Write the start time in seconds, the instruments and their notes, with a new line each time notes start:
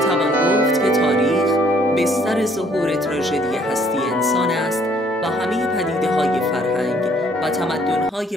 Already playing: bassoon C3, clarinet G4, oboe E5, flute A5
0.11 french horn D4
0.21 clarinet A4
0.32 bassoon D3, french horn C4, clarinet B4, flute F#5
0.68 clarinet A4
0.79 bassoon G2, french horn B3, clarinet A4, oboe D5, flute G5
1.28 french horn E4, clarinet G4, flute G5
1.65 french horn D4
1.76 french horn C4
2.12 french horn B3
2.23 french horn A3
2.59 french horn G3
2.69 bassoon D2, french horn D3, oboe D4, clarinet D4, flute D5
3.05 bassoon E2, french horn E3, oboe E4, clarinet E4, flute E5
3.16 bassoon F#2, french horn F#3, oboe F#4, clarinet F#4, flute F#5
3.51 bassoon G2, french horn G3, oboe G4, clarinet G4, flute G5
3.62 bassoon A2, french horn A3, oboe A4, clarinet A4, flute A5
3.98 bassoon C#3, french horn C#4, oboe C#5, clarinet C#5, flute C#6
4.09 bassoon B2, french horn B3, oboe B4, clarinet B4, flute B5
4.55 bassoon A2, french horn A3, oboe A4, clarinet A4, flute A5
5.25 bassoon F#2, french horn F#3, oboe F#4, clarinet F#4, flute F#5
5.82 bassoon E2, french horn E3, oboe E4, clarinet E4, flute E5
5.93 bassoon F#2, french horn F#3, oboe F#4, clarinet F#4, flute F#5
6.39 bassoon B2, french horn D3, clarinet D4, oboe B4, flute B4
6.52 french horn F#3, clarinet B3, oboe F#4
6.63 french horn D3, clarinet D4, oboe B4
6.75 french horn F#3, clarinet B3, oboe F#4, flute C#5
6.86 french horn D3, clarinet D4, oboe B4, flute D5
6.96 french horn F#3, clarinet B3, oboe F#4
7.07 french horn D3, clarinet D4
7.12 oboe B4
7.19 french horn F#3, clarinet B3, flute E5
7.23 oboe F#4
7.30 bassoon F#2, clarinet E4, flute F#5
7.34 french horn C#4, oboe A#4
7.42 french horn A#3, clarinet C#4, oboe F#4
7.54 french horn C#4, clarinet E4, oboe A#4
7.65 french horn A#3, clarinet C#4, oboe F#4, flute A#5
7.77 french horn C#4, clarinet E4, oboe A#4, flute F#5
7.88 french horn A#3, clarinet C#4, oboe F#4
7.99 french horn C#4, clarinet E4, oboe A#4